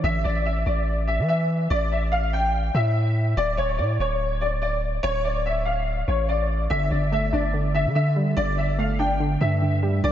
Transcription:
0.04 808-style bass A1, upright piano E5
0.24 808-style bass A1, upright piano D5
0.45 upright piano E5
0.66 808-style bass A1, upright piano D5
1.07 upright piano E5
1.19 808-style bass E3
1.28 upright piano E5
1.70 808-style bass A1, upright piano D5
1.92 upright piano E5
2.12 upright piano F5
2.33 upright piano G5
2.74 808-style bass A2, upright piano E5
3.37 808-style bass D1, upright piano D5
3.57 808-style bass D1, upright piano C#5
3.78 808-style bass A2, upright piano D5
3.99 808-style bass D1, upright piano C#5
4.41 upright piano D5
4.62 upright piano D5
5.03 808-style bass D1, upright piano C#5
5.24 upright piano D5
5.46 upright piano E5
5.65 upright piano F5
6.08 808-style bass A1, upright piano C#5
6.29 upright piano D5
6.70 808-style bass G1, synth pluck D3, upright piano E5
6.91 808-style bass G1, synth pluck D3, upright piano D5
7.12 synth pluck A3, upright piano E5
7.33 808-style bass G1, synth pluck D4, upright piano D5
7.54 synth pluck D3
7.74 synth pluck D3, upright piano E5
7.86 808-style bass D3
7.95 synth pluck D3, upright piano E5
8.16 synth pluck G3
8.37 808-style bass G1, synth pluck D3, upright piano D5
8.58 synth pluck D3, upright piano E5
8.79 synth pluck A3, upright piano F5
8.99 synth pluck D4, upright piano G5
9.20 synth pluck D3
9.41 808-style bass G2, synth pluck D3, upright piano E5
9.62 synth pluck D3
9.83 synth pluck G3
10.04 808-style bass A#1, synth pluck D3, upright piano D5

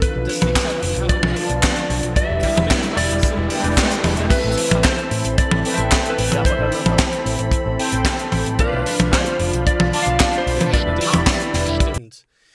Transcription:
Already playing: riser
0.02 analog synth pad D3 F3 F4, analog polysynth D4 F4 B4 F5, lead electric guitar B4, kick, closed hi-hat
0.16 picked electric bass B1
0.29 open hi-hat
0.42 picked electric bass B1, closed hi-hat, high tom
0.56 kick, snare, clap, closed hi-hat
0.70 closed hi-hat
0.83 picked electric bass F1, open hi-hat
0.96 picked electric bass B1, closed hi-hat
1.09 lead electric guitar D5, kick, closed hi-hat
1.23 picked electric bass B1, high tom
1.36 analog polysynth D4 F4 B4 A5, open hi-hat
1.49 picked electric bass B1, closed hi-hat
1.63 kick, snare, clap, closed hi-hat
1.76 closed hi-hat
1.90 picked electric bass B1, open hi-hat
2.03 picked electric bass B1, closed hi-hat
2.16 analog synth pad G3 E4, analog polysynth D4 G4 B4 E5, lead electric guitar E5, kick, closed hi-hat
2.30 picked electric bass E1
2.43 kick, open hi-hat
2.57 picked electric bass E1, closed hi-hat, high tom
2.71 kick, snare, clap, closed hi-hat
2.83 closed hi-hat
2.97 picked electric bass E1, lead electric guitar D5, open hi-hat
3.10 picked electric bass E1, closed hi-hat
3.23 kick, closed hi-hat
3.37 picked electric bass E1
3.50 analog polysynth D4 G4 B4 G5, open hi-hat
3.64 picked electric bass E1, closed hi-hat
3.77 kick, snare, clap, closed hi-hat
3.91 closed hi-hat
4.04 picked electric bass E1, open hi-hat, high tom
4.17 picked electric bass E1, closed hi-hat
4.30 analog synth pad E3 C4 A4 B5, analog polysynth C4 A4 E5, lead electric guitar B4, kick, closed hi-hat, crash
4.44 picked electric bass A1
4.58 open hi-hat
4.71 picked electric bass A1, high tom
4.83 lead electric guitar C5, kick, snare, clap, closed hi-hat
4.98 closed hi-hat
5.11 picked electric bass A2, open hi-hat
5.25 picked electric bass A1, closed hi-hat
5.38 lead electric guitar D5, kick, closed hi-hat
5.51 picked electric bass A1, high tom
5.65 analog polysynth C4 A4 B4 G5, open hi-hat
5.74 lead electric guitar E5, closed hi-hat
5.78 picked electric bass A1
5.91 kick, snare, clap, closed hi-hat
6.06 closed hi-hat
6.10 lead electric guitar B4
6.18 picked electric bass A1, open hi-hat
6.32 picked electric bass A1, closed hi-hat, high tom
6.45 analog polysynth C4 A4 C5 E5, lead electric guitar C5, kick, closed hi-hat
6.59 picked electric bass A1
6.72 open hi-hat
6.85 picked electric bass A1, closed hi-hat, high tom
6.98 kick, snare, clap, closed hi-hat
7.13 closed hi-hat
7.26 picked electric bass A1, open hi-hat
7.39 picked electric bass A1, closed hi-hat
7.51 kick, closed hi-hat
7.66 picked electric bass A1
7.79 analog polysynth C4 A4 C5 G5, open hi-hat
7.92 picked electric bass A1, closed hi-hat
8.05 kick, snare, clap, closed hi-hat
8.19 closed hi-hat
8.32 picked electric bass A1, open hi-hat, high tom
8.46 picked electric bass A1, closed hi-hat
8.59 analog synth pad D3 F3 F4 B5, analog polysynth D4 F4 D5 F5, lead electric guitar B4, kick, closed hi-hat
8.73 picked electric bass B1
8.86 open hi-hat
8.99 picked electric bass B1, closed hi-hat, high tom
9.13 lead electric guitar C5, kick, snare, clap, closed hi-hat
9.26 closed hi-hat
9.40 picked electric bass F1, open hi-hat
9.53 picked electric bass B1, closed hi-hat
9.67 lead electric guitar D5, kick, closed hi-hat
9.80 picked electric bass B1, high tom
9.93 analog polysynth D4 F4 D5 A5, open hi-hat
10.02 lead electric guitar F5, closed hi-hat
10.07 picked electric bass B1
10.20 kick, snare, clap, closed hi-hat
10.33 closed hi-hat
10.38 lead electric guitar C5
10.47 picked electric bass B1, open hi-hat
10.60 picked electric bass B1, closed hi-hat, high tom
10.73 analog synth pad G3 E4, analog polysynth D4 G4 B4 E5, lead electric guitar D5, kick, closed hi-hat
10.87 picked electric bass E1
11.01 open hi-hat
11.13 picked electric bass E1, closed hi-hat, high tom
11.27 kick, snare, clap, closed hi-hat
11.40 closed hi-hat
11.54 picked electric bass E1, snare, open hi-hat
11.67 picked electric bass E1, closed hi-hat
11.80 kick, closed hi-hat
11.94 picked electric bass E1, closed hi-hat

